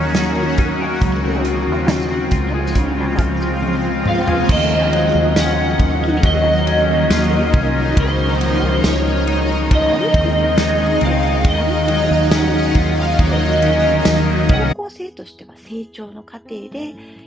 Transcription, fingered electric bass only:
Already playing: D#2
1.02 C#2
1.67 D#2
2.32 C#2
3.18 C#2
4.49 D#2
5.15 D#2
5.80 D#2
6.23 D#2
7.10 D#2
7.54 C2
7.97 C#2
8.62 C#2
8.84 C#2
10.14 D#2
11.02 C#2
11.45 D#2
12.10 D#2
12.75 D#2
13.19 D#2
14.06 D#2
14.50 C2

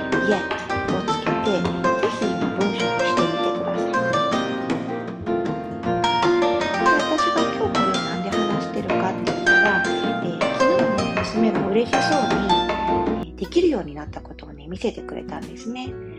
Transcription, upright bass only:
0.02 C3
0.31 C2
0.59 A1
0.97 D#2
1.26 F2
1.55 F3
1.83 F2
2.12 D2
2.21 F1
2.40 G1
2.60 A1
2.78 A#1
2.97 A#1
3.06 G1
3.54 F1
3.74 C2
3.93 B1
4.31 C2
4.51 C2
4.60 A#1
5.07 F2
5.26 C2
5.45 C2
5.83 A#1
6.02 A#1
6.12 G1
6.60 F1
6.79 C2
6.98 F1
7.36 C2
7.55 C2
7.65 A#1
8.13 F2
8.31 C2
8.50 F2
8.88 A#1
9.08 A#1
9.18 G1
9.65 F1
9.84 C2
10.04 B1
10.41 C2
10.60 C2
10.70 A#1
11.17 F2
11.36 C2
11.55 F2
11.93 A#1
12.12 A#1
12.22 G1
12.69 F1
12.87 C2
13.06 B1

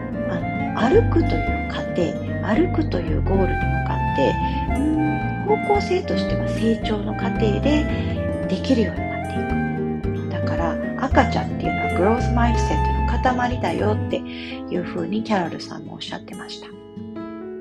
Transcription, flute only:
0.13 D5
0.41 F5
0.67 G5
1.20 F5
1.73 D5
2.26 D#5
2.55 F5
3.35 G5
3.88 A5
4.69 F5
4.95 G5
5.49 F5
6.02 D5
6.56 D#5
6.83 F5
7.09 G5
7.62 E5
8.15 D5
8.69 D#5
8.97 F5
9.22 G5
10.30 D5
10.83 D#5
11.11 F5
11.36 F#5
11.63 F5
12.01 G5
12.43 A5

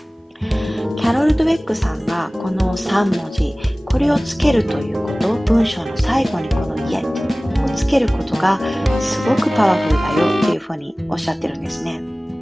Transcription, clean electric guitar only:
4.68 G#3 C4 G4
4.81 muted clean electric guitar stroke
4.95 muted clean electric guitar stroke
5.07 G#3 C4 G4
5.20 G#3 C4 G4
5.33 muted clean electric guitar stroke
5.46 muted clean electric guitar stroke
5.60 G#3 C4 G4
5.73 muted clean electric guitar stroke
5.86 G#3 C4 G4
6.12 muted clean electric guitar stroke
6.25 muted clean electric guitar stroke
6.38 G#3 C4 G4
6.51 A#3 C#4 G4
6.64 muted clean electric guitar stroke
6.77 A#3 C#4 G4
6.90 muted clean electric guitar stroke
7.03 muted clean electric guitar stroke
7.16 A#3 C#4 G4
7.29 A#3 C#4 G4
7.42 muted clean electric guitar stroke
7.55 muted clean electric guitar stroke
7.68 A#3 C#4 G4
7.81 muted clean electric guitar stroke
7.94 muted clean electric guitar stroke
8.07 A#3 C#4 G4
8.21 muted clean electric guitar stroke
8.34 muted clean electric guitar stroke
8.47 muted clean electric guitar stroke
8.73 muted clean electric guitar stroke
8.86 C4 D#4 G4
8.99 muted clean electric guitar stroke
9.12 muted clean electric guitar stroke
9.25 C4 D#4 G4
9.38 muted clean electric guitar stroke
9.51 C4 D#4 G4
9.64 C4 D#4 G4
9.77 muted clean electric guitar stroke
9.90 muted clean electric guitar stroke
10.03 muted clean electric guitar stroke
10.16 C4 D#4 G4
10.29 muted clean electric guitar stroke
10.42 C4 D#4 G4

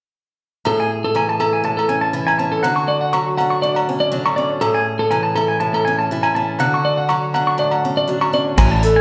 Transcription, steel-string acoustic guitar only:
0.65 A2 G#4
1.15 E3
1.40 E4
1.64 A2
1.89 C#4
2.13 E3 E4
2.39 C#4
2.64 D3 F#4
3.13 F#3
3.40 D4
3.63 A2
3.89 C#4
4.12 F#3 D4
4.38 C#4
4.61 A2 G#4
5.12 E3
5.37 E4
5.60 A2
5.87 C#4
6.11 E3 E4
6.36 C#4
6.60 D3 F#4
7.10 F#3
7.36 D4
7.58 A2
7.85 C#4
8.08 F#3 D4
8.33 C#4
8.58 A2 E4

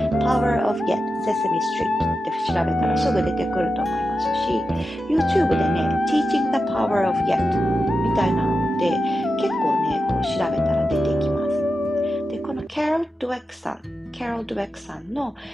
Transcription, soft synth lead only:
0.13 F5
0.79 A5
2.48 F#5
3.50 F#5
3.78 G5
3.83 G#5
4.16 A5
5.18 G5
6.54 E5
6.87 G5
7.89 A#5
8.23 A5
8.90 G5
9.23 E5
9.49 B5
9.57 A5
9.91 G5
10.24 E5
10.58 E5
10.91 D5

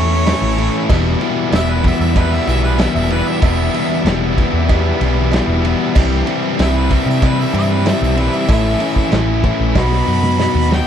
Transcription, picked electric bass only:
Already playing: E2
0.42 A1
0.89 E1
1.52 E1
2.00 E2
2.47 B1
2.95 E1
3.43 E1
4.05 E1
4.53 E2
5.00 B1
5.48 E1
5.96 C2
6.59 C2
7.06 C3
7.54 G2
8.02 B1
8.48 A1
9.12 A1
9.59 A#1
9.75 B1
10.08 F#2
10.55 D#2

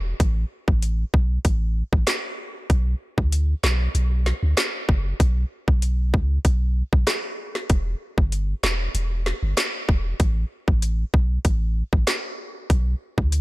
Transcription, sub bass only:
Already playing: E1
0.20 A1
0.68 A1
1.14 B1
1.45 A1
1.93 A1
2.70 B1
3.18 D2
3.64 B1
3.95 B1
4.43 D2
4.89 F#1
5.20 B1
5.68 B1
6.14 C#2
6.45 B1
6.93 B1
7.70 E1
8.18 G1
8.63 E1
8.95 E1
9.43 G1
9.89 E1
10.20 A1
10.68 A1
11.14 B1
11.45 A1
11.93 A1
12.70 B1
13.18 D2

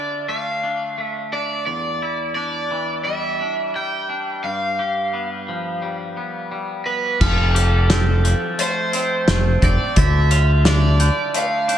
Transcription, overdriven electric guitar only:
Already playing: D5
0.29 F5
1.00 E5
1.33 D5
1.66 D5
2.35 D5
3.04 E5
3.76 G5
4.44 F5
6.86 B4
7.21 A4
8.61 C5
9.64 D5
9.99 E5
10.68 D5
11.37 F5

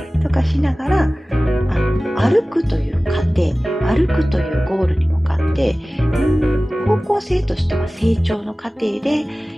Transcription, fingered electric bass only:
0.14 D#2
0.30 D#2
0.88 C#2
1.32 A#1
1.46 G#1
1.60 F#1
1.75 G#1
2.19 G#2
2.63 G#1
2.93 E1
3.06 E1
3.22 E2
3.36 E2
3.51 B1
3.80 A#1
3.95 B1
4.09 C#2
4.53 B1
4.82 D#2
4.97 D#2
5.55 C#2
5.99 A#1
6.13 G#1
6.27 F#1
6.42 G#1
6.86 G#2
7.30 G#1
7.58 E1
7.73 E1
8.03 E2
8.17 E2

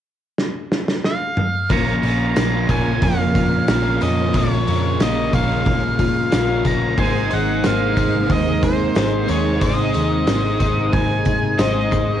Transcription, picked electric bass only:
1.70 A#1
2.03 A#1
2.37 A#1
2.69 A#1
3.02 F2
3.69 A#1
4.02 F2
4.34 A#1
4.68 F2
5.01 A#1
5.33 A#1
5.67 A#1
5.99 A#2
6.34 A#1
6.65 A#1
6.98 G#1
7.33 G#1
7.67 G#1
7.97 G#1
8.30 D#2
8.96 G#1
9.29 D#2
9.62 G#1
9.95 D#2
10.28 G#1
10.61 G#1
10.93 G#1
11.27 G#2
11.59 G#1
11.93 G#1

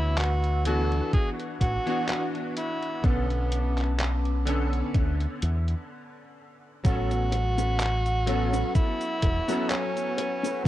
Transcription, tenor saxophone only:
Already playing: E4
0.19 F#4
0.66 A4
1.14 G#4
1.61 F#4
2.57 E4
3.05 B3
6.86 F#4
8.75 E4
9.69 C#4
10.64 B3

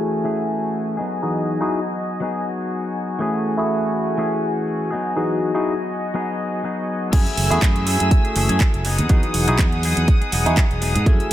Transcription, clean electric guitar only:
Already playing: E3 A3 C#4 G#4
0.24 E3 A3 C#4 G#4
0.97 F#3 B3 D#4 G#4
2.20 F#3 B3 D#4 G#4
3.19 E3 A3 C#4 G#4
4.17 E3 A3 C#4 G#4
4.91 F#3 B3 D#4 G#4
6.14 F#3 B3 D#4 G#4
6.63 F#3 B3 D#4 G#4
7.12 E3 A3 C#4 G#4
7.50 A3 C#4 G#4
7.62 A3
7.86 E3 A3 C#4 G#4
8.00 A3 C#4 G#4
8.24 A3 C#4 G#4
8.35 E3 A3 C#4 G#4
8.49 E3 A3 C#4 G#4
8.85 F#3 B3 D#4 G#4
8.98 B3 D#4 G#4
9.09 F#3 B3 D#4 G#4
9.47 B3 D#4 G#4
9.59 F#3
9.83 F#3 B3 D#4 G#4
10.21 B3 D#4 G#4
10.32 F#3 B3 D#4 G#4
10.46 F#3 B3 D#4 G#4
10.81 F#3 B3 D#4 G#4
10.95 B3 D#4 G#4
11.06 E3 A3 C#4 G#4

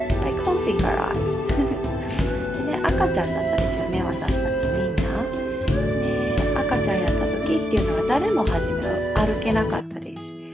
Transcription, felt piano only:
Already playing: B3 E4 F#4 G4 A4
0.10 E2 B2 B3 E4 G4
0.45 B3 E4 A4
0.80 B3 E4 A4
1.14 B3 E4 A4
1.49 B3 E4 G4
1.84 B3 E4 G4
2.18 B3 E4 F#4
2.53 B3 E4 G4
2.88 E2 E3 C4 E4 G4
3.23 C4 E4 G4
3.58 C4 E4 F#4
3.93 C4 E4 G4
4.28 C4 E4 G4
4.63 C4 E4 G4
4.97 C4 E4 G4
5.32 C4 E4 G4
5.68 D2 A2 A3 D4 F#4
6.03 A3 D4 F#4
6.37 A3 D4 F#4
6.72 A3 D4 F#4
7.06 A3 D4 E4
7.41 A3 D4 E4
7.77 A3 D4 F#4
8.12 A3 D4 A4
8.46 E2 B2 B3 E4 G4
8.81 B3 E4 F#4
9.16 B3 E4 A4
9.51 B3 E4 A4

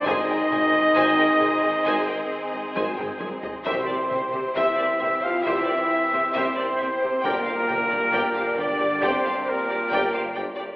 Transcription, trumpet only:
0.07 D#5
3.67 C5
4.57 E5
5.02 E5
5.24 F5
5.46 E5
6.37 C5
7.25 A#4
8.59 D5
9.03 C5
9.49 A#4

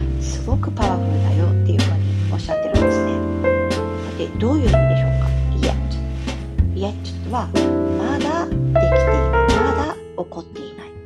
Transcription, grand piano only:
Already playing: D3 G3 A#3 E4
0.82 A#3 C4
2.51 D#5
2.72 A3 D4 G4
2.77 E4
2.82 C5
3.44 C5
3.77 A4
4.73 E5
7.54 G3 C4 D4 E4
8.75 E5
8.92 C5
9.07 A4
9.33 A#4
9.52 G#4 A#4
9.56 A4

